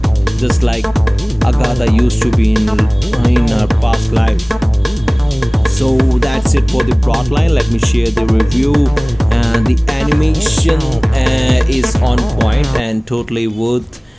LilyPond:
<<
  \new Staff \with { instrumentName = "Acid bass" } { \clef bass \time 4/4 \key a \minor \tempo 4 = 131 a,16 g,16 a,8 e8 g16 a16 a,16 g,16 a16 g,16 a,16 d16 c16 a,16 | a,16 g,16 a,8 e8 g16 a16 a,16 g,16 a16 g,16 a,16 d16 c16 a,16 | a,16 g,16 a,8 e8 g16 a16 a,16 g,16 a16 g,16 a,16 d16 c16 a,16 | a,16 g,16 a,8 e8 g16 a16 a,16 g,16 a16 g,16 a,16 d16 c16 a,16 |
a,16 g,16 a,8 e8 g16 a16 a,16 g,16 a16 g,16 a,16 d16 c16 a,16 | a,16 g,16 a,8 e8 g16 a16 a,16 g,16 a16 g,16 a,16 d16 c16 a,16 | a,16 g,16 a,8 e8 g16 a16 a,16 g,16 a16 g,16 a,16 d16 c16 a,16 | }
  \new Staff \with { instrumentName = "Sub bass" } { \clef bass \time 4/4 \key a \minor r16 a,,16 a,,16 a,,16 r16 a,,16 a,,16 a,,16 r16 a,,16 a,,16 a,,16 r16 a,,16 a,,16 a,,16 | r16 a,,16 a,,16 a,,16 r16 a,,16 a,,16 a,,16 r16 a,,16 a,,16 a,,16 r16 a,,16 a,,16 a,,16 | r16 a,,16 a,,16 a,,16 r16 a,,16 a,,16 a,,16 r16 a,,16 a,,16 a,,16 r16 a,,16 a,,16 a,,16 | r16 a,,16 a,,16 a,,16 r16 a,,16 a,,16 a,,16 r16 a,,16 a,,16 a,,16 r16 a,,16 a,,16 a,,16 |
r16 a,,16 a,,16 a,,16 r16 a,,16 a,,16 a,,16 r16 a,,16 a,,16 a,,16 r16 a,,16 a,,16 a,,16 | r16 a,,16 a,,16 a,,16 r16 a,,16 a,,16 a,,16 r16 a,,16 a,,16 a,,16 r16 a,,16 a,,16 a,,16 | r16 a,,16 a,,16 a,,16 r16 a,,16 a,,16 a,,16 r16 a,,16 a,,16 a,,16 r16 a,,16 a,,16 a,,16 | }
  \new DrumStaff \with { instrumentName = "Drums" } \drummode { \time 4/4 <hh bd>16 hh16 <hho ss>16 hh16 <hh bd ss>16 hh16 hho16 <hh ss>16 <hh bd>16 <hh ss>16 hho16 hh16 <hh bd ss>16 hh16 <hho ss>16 hh16 | <hh bd>16 <hh ss>16 hho16 <hh ss>16 <hh bd>16 hh16 <hho ss>16 hho16 <hh bd ss>16 hh16 hho16 <hh ss>16 <hh bd>16 <hh ss>16 hho16 hh16 | <hh bd ss>16 hh16 <hho ss>16 hh16 <hh bd>16 <hh ss>16 hho16 <hh ss>16 <hh bd>16 hh16 <hho ss>16 hh16 <hh bd ss>16 hh16 hho16 <hh ss>16 | <hh bd>16 <hh ss>16 hho16 hh16 <hh bd ss>16 hh16 <hho ss>16 hho16 <hh bd>16 <hh ss>16 hho16 <hh ss>16 <hh bd>16 hh16 <hho ss>16 hh16 |
<hh bd>16 hh16 <hho ss>16 hh16 <hh bd ss>16 hh16 hho16 <hh ss>16 <hh bd>16 <hh ss>16 hho16 hh16 <hh bd ss>16 hh16 <hho ss>16 hh16 | <hh bd>16 <hh ss>16 hho16 <hh ss>16 <hh bd>16 hh16 <hho ss>16 hho16 <hh bd ss>16 hh16 hho16 <hh ss>16 <hh bd>16 <hh ss>16 hho16 hh16 | <hh bd ss>16 hh16 <hho ss>16 hh16 <hh bd>16 <hh ss>16 hho16 <hh ss>16 <hh bd>16 hh16 <hho ss>16 hh16 <hh bd ss>16 hh16 hho16 <hh ss>16 | }
>>